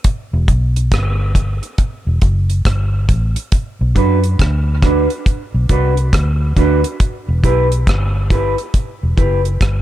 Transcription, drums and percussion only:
0.04 kick loud
0.04 closed hi-hat loud
0.48 kick medium
0.48 closed hi-hat medium
0.76 closed hi-hat medium
0.92 kick loud
0.92 cross-stick loud
0.92 closed hi-hat medium
1.35 kick medium
1.35 closed hi-hat medium
1.63 closed hi-hat soft
1.78 kick loud
1.78 closed hi-hat medium
2.22 kick medium
2.22 closed hi-hat medium
2.50 closed hi-hat soft
2.65 kick loud
2.65 cross-stick loud
2.65 closed hi-hat medium
3.09 kick medium
3.09 closed hi-hat medium
3.36 closed hi-hat medium
3.52 kick loud
3.52 closed hi-hat medium
3.96 kick loud
3.96 closed hi-hat medium
4.24 closed hi-hat medium
4.39 kick loud
4.39 cross-stick loud
4.39 closed hi-hat medium
4.82 kick loud
4.82 cross-stick medium
4.82 closed hi-hat medium
5.10 closed hi-hat soft
5.26 kick loud
5.26 closed hi-hat medium
5.69 kick medium
5.69 closed hi-hat medium
5.97 closed hi-hat soft
6.13 kick loud
6.13 cross-stick loud
6.13 closed hi-hat medium
6.57 kick medium
6.57 closed hi-hat medium
6.84 closed hi-hat medium
7.00 kick loud
7.00 closed hi-hat medium
7.44 kick medium
7.44 closed hi-hat medium
7.72 closed hi-hat soft
7.87 kick loud
7.87 cross-stick medium
7.87 closed hi-hat medium
8.30 kick medium
8.30 closed hi-hat medium
8.58 closed hi-hat soft
8.74 kick loud
8.74 closed hi-hat medium
9.18 kick medium
9.18 closed hi-hat medium
9.45 closed hi-hat soft
9.61 kick loud
9.61 cross-stick loud
9.61 closed hi-hat medium

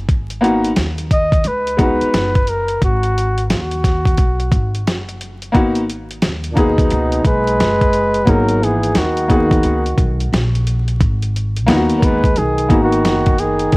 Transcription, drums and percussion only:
0.09 kick medium
0.09 closed hi-hat medium
0.30 closed hi-hat soft
0.44 closed hi-hat medium
0.65 closed hi-hat medium
0.76 snare loud
0.76 closed hi-hat medium
0.98 closed hi-hat soft
1.11 kick medium
1.11 closed hi-hat medium
1.32 kick medium
1.32 closed hi-hat medium
1.44 closed hi-hat medium
1.67 closed hi-hat soft
1.79 kick loud
1.79 closed hi-hat medium
2.01 closed hi-hat soft
2.14 snare loud
2.14 closed hi-hat medium
2.35 kick medium
2.35 closed hi-hat soft
2.47 closed hi-hat medium
2.68 closed hi-hat soft
2.82 kick medium
2.82 closed hi-hat medium
3.03 closed hi-hat soft
3.18 closed hi-hat medium
3.38 closed hi-hat medium
3.50 snare medium
3.50 closed hi-hat medium
3.71 closed hi-hat soft
3.84 kick medium
3.84 snare soft
3.84 closed hi-hat medium
4.05 kick medium
4.05 closed hi-hat soft
4.17 kick medium
4.17 closed hi-hat medium
4.40 closed hi-hat soft
4.52 kick medium
4.52 closed hi-hat medium
4.75 closed hi-hat soft
4.87 snare loud
4.87 closed hi-hat medium
5.09 closed hi-hat soft
5.21 closed hi-hat medium
5.42 closed hi-hat soft
5.55 kick medium
5.55 closed hi-hat medium
5.75 closed hi-hat soft
5.90 closed hi-hat medium
6.11 closed hi-hat medium
6.22 snare loud
6.22 closed hi-hat medium
6.44 closed hi-hat soft
6.57 kick medium
6.57 closed hi-hat medium
6.78 kick medium
6.78 closed hi-hat medium
6.90 closed hi-hat medium
7.12 closed hi-hat soft
7.25 kick medium
7.25 closed hi-hat medium
7.47 closed hi-hat soft
7.60 snare loud
7.60 closed hi-hat medium
7.81 kick medium
7.81 closed hi-hat soft
7.93 closed hi-hat medium
8.14 closed hi-hat soft
8.27 kick medium
8.27 closed hi-hat medium
8.49 closed hi-hat medium
8.63 closed hi-hat medium
8.83 closed hi-hat medium
8.95 snare medium
8.95 closed hi-hat medium
9.17 closed hi-hat soft
9.30 kick medium
9.30 closed hi-hat medium
9.51 kick medium
9.51 closed hi-hat soft
9.63 closed hi-hat medium
9.86 closed hi-hat soft
9.98 kick medium
9.98 closed hi-hat medium
10.20 closed hi-hat soft
10.33 snare loud
10.33 closed hi-hat medium
10.55 closed hi-hat soft
10.67 closed hi-hat medium
10.88 closed hi-hat soft
11.01 kick medium
11.01 closed hi-hat medium
11.22 closed hi-hat medium
11.36 closed hi-hat medium
11.57 closed hi-hat medium
11.68 snare loud
11.68 closed hi-hat medium
11.90 closed hi-hat soft
12.02 kick medium
12.02 closed hi-hat medium
12.24 kick medium
12.24 closed hi-hat soft
12.36 closed hi-hat medium
12.58 closed hi-hat soft
12.70 kick medium
12.70 closed hi-hat medium
12.93 closed hi-hat soft
13.05 snare loud
13.05 closed hi-hat medium
13.26 kick medium
13.26 closed hi-hat soft
13.38 closed hi-hat medium
13.59 closed hi-hat soft
13.72 kick medium
13.72 closed hi-hat medium

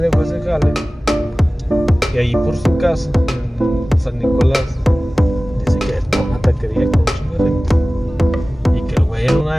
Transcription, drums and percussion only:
0.13 kick loud
0.62 kick medium
0.76 snare medium
1.08 snare loud
1.39 kick medium
1.88 kick medium
2.02 snare loud
2.65 kick loud
3.14 kick medium
3.28 snare medium
3.92 kick loud
4.41 kick loud
4.55 snare loud
4.86 kick loud
5.18 kick loud
5.67 kick medium
5.81 snare medium
6.13 snare loud
6.44 kick loud
6.94 kick loud
7.07 snare loud
7.70 kick loud
8.20 kick medium
8.34 cross-stick medium
8.65 kick medium
8.97 kick loud
9.28 snare medium

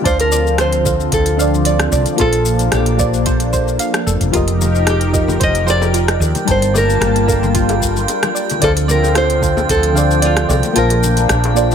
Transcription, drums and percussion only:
0.05 kick loud
0.05 closed hi-hat medium
0.05 shaker soft
0.20 closed hi-hat soft
0.20 shaker soft
0.32 shaker medium
0.47 shaker soft
0.58 cross-stick medium
0.58 closed hi-hat medium
0.58 shaker soft
0.73 closed hi-hat soft
0.73 shaker soft
0.86 kick loud
0.86 shaker medium
1.00 shaker soft
1.12 kick loud
1.12 closed hi-hat medium
1.12 shaker soft
1.26 closed hi-hat soft
1.26 shaker soft
1.40 shaker medium
1.54 shaker soft
1.65 closed hi-hat medium
1.65 shaker soft
1.79 cross-stick medium
1.79 closed hi-hat soft
1.79 shaker soft
1.92 shaker medium
2.06 closed hi-hat soft
2.06 shaker soft
2.18 kick loud
2.18 closed hi-hat medium
2.18 shaker soft
2.33 closed hi-hat soft
2.33 shaker soft
2.45 shaker medium
2.59 closed hi-hat soft
2.59 shaker soft
2.72 cross-stick medium
2.72 closed hi-hat medium
2.72 shaker soft
2.86 closed hi-hat soft
2.86 shaker soft
2.99 kick loud
2.99 shaker medium
3.14 shaker soft
3.26 kick loud
3.26 closed hi-hat medium
3.26 shaker soft
3.40 closed hi-hat soft
3.40 shaker soft
3.53 kick medium
3.53 shaker medium
3.68 shaker soft
3.79 closed hi-hat medium
3.79 shaker soft
3.94 cross-stick medium
3.94 closed hi-hat soft
3.94 shaker soft
4.07 shaker medium
4.21 closed hi-hat soft
4.21 shaker soft
4.34 kick loud
4.34 closed hi-hat medium
4.34 high bongo soft
4.34 shaker soft
4.48 closed hi-hat soft
4.48 shaker soft
4.61 low conga medium
4.61 shaker medium
4.75 shaker soft
4.87 cross-stick medium
4.87 closed hi-hat medium
4.87 high bongo medium
4.87 shaker soft
5.01 closed hi-hat soft
5.01 shaker soft
5.14 kick loud
5.14 shaker medium
5.28 high bongo soft
5.28 low conga medium
5.28 shaker soft
5.41 kick loud
5.41 closed hi-hat medium
5.41 shaker soft
5.55 closed hi-hat soft
5.55 shaker soft
5.68 shaker medium
5.82 high bongo medium
5.82 shaker soft
5.94 closed hi-hat medium
5.94 shaker soft
6.08 cross-stick medium
6.08 closed hi-hat soft
6.08 shaker soft
6.20 high bongo medium
6.20 shaker medium
6.35 closed hi-hat soft
6.35 low conga medium
6.35 shaker soft
6.48 kick loud
6.48 closed hi-hat medium
6.48 shaker soft
6.62 closed hi-hat medium
6.62 shaker soft
6.75 high bongo medium
6.75 low conga medium
6.75 shaker medium
6.90 shaker soft
7.02 cross-stick medium
7.02 closed hi-hat medium
7.02 shaker soft
7.16 closed hi-hat soft
7.16 high bongo medium
7.16 shaker soft
7.29 kick loud
7.29 shaker medium
7.43 low conga medium
7.43 shaker soft
7.55 kick loud
7.55 closed hi-hat medium
7.55 shaker soft
7.69 closed hi-hat soft
7.69 high bongo medium
7.69 shaker soft
7.82 kick medium
7.82 shaker medium
7.96 high conga medium
7.96 shaker soft
8.08 closed hi-hat medium
8.08 high bongo soft
8.08 shaker soft
8.23 cross-stick medium
8.23 closed hi-hat soft
8.23 high conga medium
8.23 shaker soft
8.36 shaker medium
8.50 closed hi-hat soft
8.50 low conga medium
8.50 shaker soft
8.62 kick loud
8.62 closed hi-hat medium
8.62 high bongo medium
8.62 shaker soft
8.77 closed hi-hat medium
8.77 shaker soft
8.89 low conga medium
8.89 shaker medium
9.04 high bongo medium
9.04 shaker soft
9.15 cross-stick medium
9.15 closed hi-hat medium
9.15 shaker soft
9.30 closed hi-hat soft
9.30 shaker soft
9.43 kick loud
9.43 shaker medium
9.57 high bongo medium
9.57 low conga medium
9.57 shaker soft
9.69 kick loud
9.69 closed hi-hat medium
9.69 shaker soft
9.83 closed hi-hat soft
9.83 shaker soft
9.96 high bongo medium
9.96 shaker medium
10.11 shaker soft
10.22 closed hi-hat medium
10.22 shaker soft
10.37 cross-stick medium
10.37 closed hi-hat soft
10.37 shaker soft
10.50 high bongo medium
10.50 shaker medium
10.63 closed hi-hat soft
10.63 low conga medium
10.63 shaker soft
10.76 closed hi-hat medium
10.76 shaker soft
10.90 closed hi-hat medium
10.90 high bongo medium
10.90 shaker soft
11.03 low conga medium
11.03 shaker medium
11.17 closed hi-hat soft
11.17 high conga medium
11.17 shaker soft
11.29 cross-stick medium
11.29 closed hi-hat medium
11.29 shaker soft
11.44 closed hi-hat soft
11.44 high bongo medium
11.44 shaker soft
11.57 shaker medium
11.71 low conga medium
11.71 shaker soft

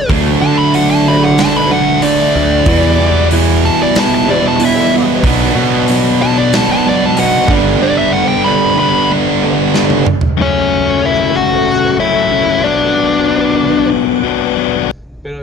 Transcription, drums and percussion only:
0.09 kick medium
0.09 open hi-hat soft
0.74 open hi-hat medium
1.38 snare medium
1.38 open hi-hat medium
2.02 open hi-hat medium
2.66 kick loud
2.66 open hi-hat medium
3.31 open hi-hat medium
3.95 snare loud
3.95 open hi-hat medium
4.60 open hi-hat medium
5.24 kick medium
5.24 open hi-hat medium
5.88 open hi-hat medium
6.53 snare loud
6.53 open hi-hat soft
7.17 open hi-hat medium
7.48 kick loud
7.48 snare soft
9.74 snare medium
9.90 high tom medium
10.06 mid tom medium
10.21 floor tom medium

